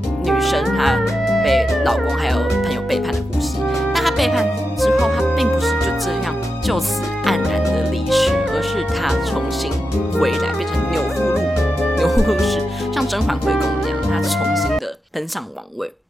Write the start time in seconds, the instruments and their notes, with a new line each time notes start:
0.03 fingered electric bass C2, nylon-string guitar C3 D#3 A#3 D4, kick, closed hi-hat
0.24 fingered electric bass C2, shakuhachi G4, closed hi-hat
0.45 cross-stick, closed hi-hat
0.65 nylon-string guitar G3 C#4, shakuhachi A#4, closed hi-hat
0.86 fingered electric bass A1, nylon-string guitar A2, kick, closed hi-hat
1.07 shakuhachi E5, cross-stick, closed hi-hat
1.27 nylon-string guitar G3 A#3 C#4, closed hi-hat
1.47 fingered electric bass C#2, closed hi-hat
1.68 fingered electric bass D2, nylon-string guitar D3 C4 F4 G#4, shakuhachi D5, kick, cross-stick, closed hi-hat
1.89 fingered electric bass D2, closed hi-hat
1.98 shakuhachi A#4
2.09 closed hi-hat
2.29 nylon-string guitar B3 F4, shakuhachi B4, kick, closed hi-hat
2.50 fingered electric bass G1, nylon-string guitar G3, kick, cross-stick, closed hi-hat
2.71 closed hi-hat
2.91 nylon-string guitar B3 F4 G#4, closed hi-hat
3.12 fingered electric bass G1, kick, cross-stick, closed hi-hat
3.33 fingered electric bass C2, nylon-string guitar C3 D#3 A#3 D4, string section C5 A#5 D6 D#6, kick, closed hi-hat
3.54 fingered electric bass C2, nylon-string guitar D#3 A#3 D4, shakuhachi G4, closed hi-hat
3.74 cross-stick, closed hi-hat
3.95 shakuhachi A#4, closed hi-hat
4.16 fingered electric bass G2, nylon-string guitar G2 D#3 A#3 D4, shakuhachi D#5, kick, closed hi-hat
4.36 cross-stick, closed hi-hat
4.56 nylon-string guitar D#3 A#3 D4, closed hi-hat
4.77 fingered electric bass C2, shakuhachi C5, closed hi-hat
4.98 fingered electric bass D#2, nylon-string guitar D#3 A#3 C#4 G4, string section C#4 G5 A#5, shakuhachi C#5, kick, cross-stick, closed hi-hat
5.18 fingered electric bass D#2, nylon-string guitar A#3 C#4 G4, shakuhachi C5, closed hi-hat
5.40 closed hi-hat
5.60 shakuhachi A#4, closed hi-hat
5.80 fingered electric bass A#1, nylon-string guitar A#2 A#3 C#4 G4, kick, cross-stick, closed hi-hat
6.01 shakuhachi G4, closed hi-hat
6.21 nylon-string guitar A#3 C#4 G4, closed hi-hat
6.42 fingered electric bass A#1, cross-stick, closed hi-hat
6.62 fingered electric bass G#1, nylon-string guitar G#2 G3 C4 D#4, string section C5 G#5, kick, closed hi-hat
6.83 fingered electric bass G#1, shakuhachi G#4, closed hi-hat
7.03 cross-stick, closed hi-hat
7.23 nylon-string guitar G3 C4 D#4, shakuhachi A#4, closed hi-hat
7.44 fingered electric bass D#2, nylon-string guitar D#3, shakuhachi D#5, kick, closed hi-hat
7.65 nylon-string guitar G3 C4 D#4, cross-stick, closed hi-hat
7.85 closed hi-hat
8.06 fingered electric bass G#1, shakuhachi C5, closed hi-hat
8.26 fingered electric bass G1, nylon-string guitar G2 F3 A#3 C#4, string section A#4 F5 G5 C#6, shakuhachi C#5, kick, cross-stick, closed hi-hat
8.47 fingered electric bass G1, shakuhachi A#4, closed hi-hat
8.67 closed hi-hat
8.88 nylon-string guitar E3 A#3 C#4, kick, closed hi-hat
9.08 fingered electric bass C2, nylon-string guitar C3, shakuhachi A#4, string section C5 E5 A#5 C#6, kick, cross-stick, closed hi-hat
9.30 nylon-string guitar E3 A#3 C#4, shakuhachi G4, closed hi-hat
9.50 closed hi-hat
9.71 fingered electric bass C2, kick, cross-stick, closed hi-hat
9.91 fingered electric bass F2, nylon-string guitar F3 G#3 D#4 G4, string section F5 G5 D#6, kick, closed hi-hat
10.12 fingered electric bass F2, nylon-string guitar G#3 D#4 G4, shakuhachi A#4, closed hi-hat
10.33 cross-stick, closed hi-hat
10.54 shakuhachi G#4, closed hi-hat
10.74 fingered electric bass C2, nylon-string guitar C3 G#3 D#4, kick, closed hi-hat
10.95 cross-stick, closed hi-hat
11.10 shakuhachi D5
11.15 nylon-string guitar G#3 D#4 G4, shakuhachi C5, closed hi-hat
11.35 fingered electric bass F2, shakuhachi D#5, closed hi-hat
11.55 fingered electric bass D2, nylon-string guitar D3 C4 F4 G#4, string section C5 G#5 D6, shakuhachi D5, kick, cross-stick, closed hi-hat
11.76 fingered electric bass D2, nylon-string guitar C4 F4 G#4, shakuhachi D5, closed hi-hat
11.97 shakuhachi C5, closed hi-hat
12.18 shakuhachi D5, closed hi-hat
12.38 fingered electric bass G1, nylon-string guitar G3 B3 F4 G#4, string section G#4 F5 G5 B5, kick, cross-stick, closed hi-hat
12.59 closed hi-hat
12.79 nylon-string guitar B3 F4 G#4, closed hi-hat
12.99 fingered electric bass G1, cross-stick, closed hi-hat
13.20 fingered electric bass C2, nylon-string guitar C3 D#3 A#3 D4, string section A#4 C5 D5 C6, kick, closed hi-hat
13.40 fingered electric bass C2, nylon-string guitar D#3 A#3 D4, closed hi-hat
13.44 shakuhachi G4
13.61 cross-stick, closed hi-hat
13.82 shakuhachi A#4, closed hi-hat
14.03 fingered electric bass G2, nylon-string guitar G2 D#3 A#3 D4, shakuhachi A#4, kick, closed hi-hat
14.23 shakuhachi F5, cross-stick, closed hi-hat
14.44 nylon-string guitar D#3 A#3 D4, closed hi-hat
14.64 fingered electric bass C2, closed hi-hat
14.68 shakuhachi D#5